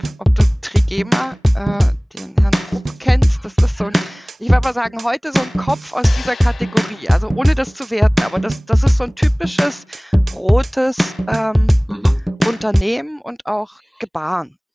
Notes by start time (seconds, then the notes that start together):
0.03 closed hi-hat, low conga
0.26 kick
0.40 kick, closed hi-hat, muted conga
0.76 kick, closed hi-hat
0.98 high conga
1.12 snare, closed hi-hat
1.32 muted conga
1.45 kick, closed hi-hat
1.67 high conga, low conga
1.80 kick, closed hi-hat
2.17 closed hi-hat
2.38 kick
2.53 snare, closed hi-hat
2.72 muted conga, high conga
2.85 closed hi-hat, low conga
3.08 kick
3.22 kick, closed hi-hat, muted conga
3.44 muted conga
3.58 kick, closed hi-hat
3.80 high conga
3.94 snare, closed hi-hat, muted conga
4.28 closed hi-hat
4.49 kick, high conga, low conga
4.63 closed hi-hat
4.85 muted conga
4.99 closed hi-hat
5.34 snare, closed hi-hat, muted conga
5.55 high conga
5.67 open hi-hat, low conga
6.04 kick, closed hi-hat, crash, muted conga
6.25 muted conga
6.40 kick, closed hi-hat
6.61 high conga
6.77 snare, closed hi-hat
7.09 kick, closed hi-hat
7.30 high conga, low conga
7.45 kick, closed hi-hat, muted conga
7.67 muted conga
7.82 closed hi-hat
8.02 kick
8.17 snare, closed hi-hat
8.37 muted conga, high conga
8.50 closed hi-hat, low conga
8.73 kick
8.86 kick, closed hi-hat, muted conga
9.08 muted conga
9.22 kick, closed hi-hat
9.44 high conga
9.58 snare, closed hi-hat
9.93 closed hi-hat
10.13 kick, high conga, low conga
10.27 closed hi-hat
10.49 kick, muted conga
10.63 closed hi-hat
10.98 snare, closed hi-hat, muted conga
11.19 muted conga, high conga
11.32 closed hi-hat, low conga
11.55 kick
11.69 kick, closed hi-hat, muted conga
11.90 muted conga
12.05 kick, closed hi-hat
12.27 high conga
12.40 snare, closed hi-hat, muted conga
12.61 muted conga
12.74 kick, closed hi-hat